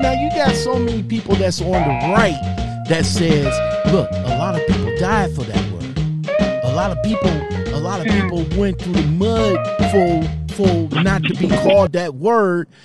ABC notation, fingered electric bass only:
X:1
M:4/4
L:1/8
Q:"Swing" 1/4=141
K:Bbm
V:1 name="Fingered electric bass" clef=bass
B,,,2 E,, G,, B,,2 G,, D,, | B,,,2 E,, G,, B,,2 G,, D,, | B,,,2 E,, G,, B,,2 G,, D,, | E,,2 A,, C, E,2 C, A,,, |
B,,,2 E,, G,, B,,2 G,, D,, | B,,,2 E,, G,, B,,2 G,, D,, | E,,2 A,, C, E,2 C, G,, |]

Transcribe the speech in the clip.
now you got so many people that's on the right that says, look, a lot of people died for that word. A lot of people, a lot of mm-hmm. people went through the mud for for not to be called that word.